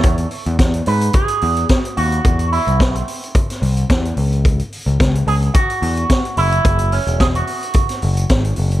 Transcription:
0.03 E2, kick, closed hi-hat
0.18 closed hi-hat
0.31 open hi-hat
0.46 E2, closed hi-hat
0.59 E2, kick, snare, closed hi-hat
0.74 closed hi-hat
0.86 G#2 B4, open hi-hat
1.01 closed hi-hat
1.13 G#4, kick, closed hi-hat
1.28 closed hi-hat
1.41 E2, open hi-hat
1.57 closed hi-hat
1.69 kick, snare, closed hi-hat
1.77 F#4
1.85 closed hi-hat
1.97 D#2 F#4, open hi-hat
2.12 closed hi-hat
2.25 E2, kick, closed hi-hat
2.39 closed hi-hat
2.52 E4, open hi-hat
2.67 C2, closed hi-hat
2.80 B1 B3, kick, snare, closed hi-hat
2.95 C4, closed hi-hat
3.08 open hi-hat
3.24 closed hi-hat
3.35 kick, closed hi-hat
3.50 snare, closed hi-hat
3.62 C2, open hi-hat
3.77 closed hi-hat
3.90 E2, kick, snare, closed hi-hat
4.05 closed hi-hat
4.17 C#2, open hi-hat
4.33 closed hi-hat
4.45 kick, closed hi-hat
4.59 closed hi-hat
4.73 open hi-hat
4.86 C#2, closed hi-hat
5.00 C#2, kick, snare, closed hi-hat
5.15 closed hi-hat
5.27 C#2 G#4, open hi-hat
5.43 closed hi-hat
5.54 F#4, kick, closed hi-hat
5.70 closed hi-hat
5.82 E2, open hi-hat
5.97 closed hi-hat
6.10 kick, snare, closed hi-hat
6.25 closed hi-hat
6.37 F#1 E4, open hi-hat
6.52 closed hi-hat
6.65 F#1, kick, closed hi-hat
6.79 closed hi-hat
6.92 C#4, open hi-hat
7.07 E1, closed hi-hat
7.20 E1 G#4, kick, snare, closed hi-hat
7.35 F#4, closed hi-hat
7.47 open hi-hat
7.63 closed hi-hat
7.73 kick, closed hi-hat
7.89 snare, closed hi-hat
8.02 F#1, open hi-hat
8.17 closed hi-hat
8.29 G#1, kick, snare, closed hi-hat
8.45 closed hi-hat
8.56 F#1, open hi-hat
8.72 closed hi-hat

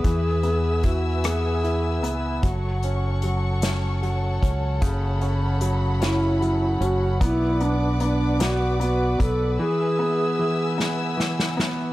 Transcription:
Already playing: G#4 B4
0.04 E2 E3 E5 G#5 E6, kick, closed hi-hat
0.43 B3, closed hi-hat
0.83 E4 F#4, kick, closed hi-hat
1.24 B3 G#4, cross-stick, closed hi-hat
1.63 E4, closed hi-hat
2.03 C#2 B3, closed hi-hat
2.43 F#1 F#3 A4 C#5 F#5 C#6, kick, closed hi-hat
2.83 C#4, closed hi-hat
3.22 F#3, closed hi-hat
3.62 C#4, snare, closed hi-hat
4.02 F#3, closed hi-hat
4.42 C#2 C#4, kick, closed hi-hat
4.82 F#1 C#3 B5, kick, closed hi-hat
5.21 C#4, closed hi-hat
5.61 F#3, closed hi-hat
6.01 C#4 E4, snare, closed hi-hat
6.41 F#3, closed hi-hat
6.81 F#1 C#4 F#4, closed hi-hat
7.21 B1 B3 E4 B4 D5 D6, kick, closed hi-hat
7.60 B3 D4, closed hi-hat
8.00 B3 D4, closed hi-hat
8.40 B3 F#4, snare, closed hi-hat
8.80 B3 F#4, closed hi-hat
9.19 B1 B3 A4, kick, closed hi-hat
9.59 E3 G#4 E5 G#5 E6
9.99 B3
10.39 E3
10.78 B3, snare
11.17 E3, snare
11.40 snare
11.57 B3, snare

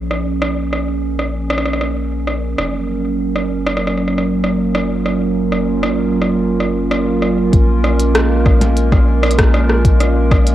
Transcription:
Already playing: A#1 F3 A#3 C#4 G#4 A#4
0.11 cross-stick
0.42 cross-stick
0.73 cross-stick
1.19 cross-stick
1.50 cross-stick
1.58 cross-stick
1.65 cross-stick
1.73 cross-stick
1.81 cross-stick
2.27 cross-stick
2.58 F#1 F#3, cross-stick
3.11 F4
3.36 cross-stick
3.67 cross-stick
3.77 cross-stick
3.87 cross-stick
3.97 cross-stick
4.08 cross-stick
4.18 cross-stick
4.44 cross-stick
4.75 cross-stick
5.06 cross-stick
5.52 cross-stick
5.83 cross-stick
6.22 cross-stick
6.60 cross-stick
6.91 cross-stick
7.22 cross-stick
7.53 A#1 G#3, kick, closed hi-hat
7.84 cross-stick
8.00 closed hi-hat
8.15 cross-stick, closed hi-hat
8.46 kick, cross-stick
8.61 closed hi-hat, percussion blips
8.77 closed hi-hat
8.92 kick, cross-stick, percussion blips
9.23 cross-stick
9.31 closed hi-hat
9.39 kick, cross-stick, closed hi-hat
9.54 cross-stick
9.70 cross-stick
9.85 kick, closed hi-hat
10.00 cross-stick, closed hi-hat
10.31 kick, cross-stick
10.47 closed hi-hat

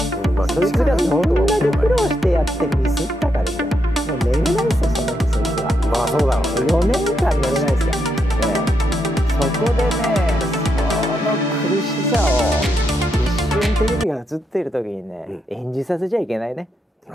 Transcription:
Already playing: D4 A4 F5, riser
0.12 F4
0.24 D4, kick, mid tom
0.37 D4
0.49 D3 A3 D4 F4, open hi-hat, low conga
0.62 D4
0.74 D4, kick, mid tom
0.87 F4
0.99 D4, open hi-hat
1.11 D4
1.23 F4, kick, mid tom
1.36 D4
1.48 D4, open hi-hat
1.61 D3 A3 D4 F4
1.73 D4, kick, mid tom
1.86 D4, low conga
1.98 F4, open hi-hat
2.11 D4
2.23 D4, kick, mid tom
2.35 F4
2.47 D4, open hi-hat, low conga
2.60 D4
2.72 F4, kick, mid tom, low conga
2.85 D4
2.97 D4, open hi-hat
3.10 F4
3.22 D4, kick, mid tom
3.34 D4
3.46 F4, open hi-hat, low conga
3.59 D4
3.71 D4, kick, mid tom
3.84 F4
3.96 D4, open hi-hat
4.09 D4
4.21 D3 A#3 G4 E5, kick, closed hi-hat, mid tom
4.34 A#4, closed hi-hat
4.46 E3 A#3 E4, open hi-hat, mid tom, low conga
4.58 G4, closed hi-hat
4.70 A#4, kick, closed hi-hat, mid tom
4.83 E4, closed hi-hat
4.95 G4, open hi-hat, mid tom
5.08 A#4, closed hi-hat
5.20 G4, kick, closed hi-hat, mid tom
5.33 A#4, closed hi-hat
5.45 E3 A#3 E4, open hi-hat, mid tom
5.58 G4, closed hi-hat
5.70 A#4, kick, closed hi-hat, mid tom
5.82 E4, closed hi-hat, low conga
5.94 G4, open hi-hat, mid tom
6.07 A#4, closed hi-hat
6.19 G4 D5, kick, closed hi-hat, mid tom
6.32 A#4, closed hi-hat
6.44 E3 A#3 E4, open hi-hat, mid tom, low conga
6.57 G4, closed hi-hat
6.69 A#4, kick, closed hi-hat, mid tom, low conga
6.82 E4, closed hi-hat
6.94 G4, open hi-hat, mid tom
7.06 A#4, closed hi-hat
7.18 G4, kick, closed hi-hat, mid tom
7.31 A#4, closed hi-hat
7.43 E3 A#3 E4, open hi-hat, mid tom, low conga
7.56 G4, closed hi-hat
7.68 A#4, kick, closed hi-hat, mid tom
7.81 E4, closed hi-hat
7.93 G4, open hi-hat, mid tom
8.05 A#4, closed hi-hat
8.18 A3 E4 G4, kick, closed hi-hat, mid tom
8.30 A4, closed hi-hat, mid tom
8.42 E3 A3 E4, open hi-hat, mid tom, low conga
8.55 G4, closed hi-hat, mid tom
8.67 G4, kick, closed hi-hat, mid tom
8.80 A4, closed hi-hat, mid tom
8.92 E3 A3 E4, open hi-hat, mid tom
9.05 G4, closed hi-hat, mid tom
9.17 G4, kick, closed hi-hat, mid tom
9.29 A4, closed hi-hat, mid tom
9.42 E3 A3 E4, open hi-hat, mid tom
9.54 G4, closed hi-hat, mid tom
9.66 G4, kick, closed hi-hat, mid tom
9.79 A4, closed hi-hat, mid tom, low conga
9.91 E3 A3 E4, open hi-hat, mid tom
10.04 G4, closed hi-hat, mid tom
10.16 E3 A3 E4 G4, kick, closed hi-hat, mid tom
10.29 A4, closed hi-hat, mid tom
10.41 E3 A3 E4 G4, open hi-hat, mid tom, low conga
10.53 A4, closed hi-hat, mid tom
10.65 E3 A3 E4 G4, kick, closed hi-hat, mid tom, low conga
10.78 A4, closed hi-hat, mid tom
10.90 E3 A3 E4 G4, open hi-hat, mid tom
11.03 A4, closed hi-hat, mid tom
12.14 A3 D4 F4 D5, kick, closed hi-hat, downlifter
12.27 F4 F5, closed hi-hat
12.39 D2 D3 A3 D4 A4 A5, open hi-hat
12.52 D4 D5, closed hi-hat
12.64 F4 F5, kick, clap, closed hi-hat
12.77 A4 A5, closed hi-hat
12.89 D2 D4 D5, open hi-hat
13.01 F4 F5, closed hi-hat
13.14 A4 A5, kick, closed hi-hat
13.26 D4 D5, closed hi-hat, low conga
13.38 D2 F4 F5, open hi-hat
13.51 D3 A3 D4 A4 A5, closed hi-hat
13.63 D4 D5, kick, clap, closed hi-hat
13.76 F4 F5, closed hi-hat
13.88 D2 A4 A5, open hi-hat, low conga
14.01 D4 D5, closed hi-hat

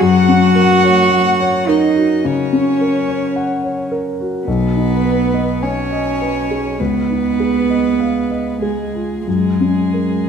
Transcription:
0.00 F#2 F#4 F#5
0.28 C#4
0.55 A#4
0.83 C#5
1.12 F#5
1.40 C#5
1.68 D#4 A#4 D#5
1.96 F#4
2.25 C#3 C#4 C#5
2.53 C#4
2.81 A#4
3.08 C#5
3.36 F#5
3.64 C#5
3.92 A#4
4.20 F#4
4.47 B1 B3 B4
4.76 D#4
5.05 B4
5.34 D#5
5.62 C#4 C#5 G#5
5.92 D#5
6.22 B4
6.51 G#4
6.79 C#2 B3 B4
7.10 D#4
7.40 G#4
7.70 D#5
8.00 F5
8.31 D#5
8.62 G#3 G#4
8.94 F4
9.26 F#2 G#3 G#4
9.60 C#4
9.94 A#4

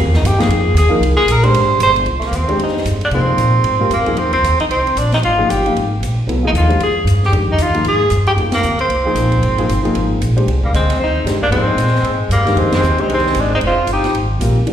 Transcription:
0.05 D#2
0.14 C2 D#4, snare
0.23 G2 G4, hi-hat pedal, ride
0.39 F3 A#3 D#4 G#4, snare, ride
0.48 F2, ride
0.74 D#2 G#4, hi-hat pedal, ride
0.89 F3 A#3 D#4 A#4, muted upright bass stroke
1.00 C2, ride
1.17 G#4
1.26 A#1, hi-hat pedal, ride
1.31 A#4
1.43 G#3 D4 G4 C5, ride
1.52 G#1, ride
1.79 G1, hi-hat pedal, ride
1.83 C5
1.96 ride
2.05 C2, ride
2.19 A3, snare, ride
2.26 A#3
2.31 D#2, hi-hat pedal, ride
2.36 C4
2.48 G#3 D4 G4 C5, ride
2.58 F2, ride
2.63 D#4
2.68 snare
2.77 snare
2.85 G2, hi-hat pedal, ride
3.01 D4, ride
3.11 C3 F3 A#3 C4 D#4 G#4, ride
3.38 A#2, hi-hat pedal, ride
3.64 G#2, ride
3.80 G3 C4 F4 A#4
3.90 G2 A#3, hi-hat pedal, ride
3.99 F2
4.06 D#2 F3 A#3 D#4 G#4, ride
4.16 F2 C4, ride
4.25 D#2
4.33 C2 C4, ride
4.43 D#2, hi-hat pedal, ride
4.59 D#4, muted upright bass stroke, ride
4.70 C2 C4, ride
4.87 ride
4.96 A#1 D4, hi-hat pedal, ride
5.12 D#4, snare, ride
5.22 G#1 F4, ride
5.38 F3 A#3 D#4 G#4
5.49 G1 G4, hi-hat pedal, ride
5.66 F3 A#3 D#4 F4, ride
5.75 G#1, ride
6.01 A#1, hi-hat pedal, ride
6.27 C2 F#3 B3 E4 A4, ride
6.43 F3 A#3 D#4 G#4
6.47 D#4
6.53 D#2, hi-hat pedal, ride
6.57 F4
6.68 G#3 D4 G4 C5, ride
6.78 F2, ride
6.83 G#4
7.05 G2, hi-hat pedal, ride
7.23 G4, snare
7.31 F2 D#3 G#3 D4 G4, ride
7.48 D#4, kick
7.58 D#2 F4, hi-hat pedal, ride
7.74 F3 A#3 D#4 F4, ride
7.84 G#2 G#4, ride
8.10 G2, hi-hat pedal, ride
8.27 G4, ride
8.36 F2 F3 A#3 D#4 G#4, ride
8.52 A#3, snare, ride
8.63 D2, hi-hat pedal
8.79 C4, ride
8.89 C2, ride
9.05 F3 A#3 D#4 G#4
9.15 A#1, hi-hat pedal, ride
9.32 kick, ride
9.42 G#1, ride
9.58 F3 A#3 D#4 G#4, ride
9.69 G1, hi-hat pedal, ride
9.83 F3 A#3 D#4 G#4, ride
9.95 G#1, ride
10.21 A#1, hi-hat pedal, ride
10.36 G#3 D4 G4 C5, ride
10.47 C2, ride
10.63 G3 A#3, kick
10.73 D2 G#3 C4, hi-hat pedal, ride
10.90 snare, ride
10.99 D#2 C4
11.03 D#4
11.24 G2 G#3 D4 G4 C5, snare, hi-hat pedal, ride
11.42 A#3 D4, kick
11.50 G#2 F3 G#3 A#3 C4 D#4 G#4, ride
11.76 A#2, hi-hat pedal, ride
11.87 snare
11.95 snare
12.04 ride
12.29 G2 G3 A#3, hi-hat pedal, ride
12.45 D#3 G#3 D4 G4, snare, ride
12.56 F2 G#3 C4, ride
12.72 G#3 C4, snare, ride
12.83 D#2, hi-hat pedal
12.98 D#3 G#3 C4 D4 D#4 G4, muted upright bass stroke, ride
13.09 C2 G#3, ride
13.14 C4, snare
13.26 snare
13.35 G#1 G#3, hi-hat pedal, ride
13.40 D4
13.55 C4 D#4
13.61 F1 C4, ride
13.67 F4
13.76 muted upright bass stroke
13.87 G1, hi-hat pedal, ride
13.92 D#4 G4
14.04 snare, ride
14.13 G#1, ride
14.39 A#1 G3 C4 F4 A#4, hi-hat pedal, ride
14.65 C2 E3 A3 D4 G4, ride

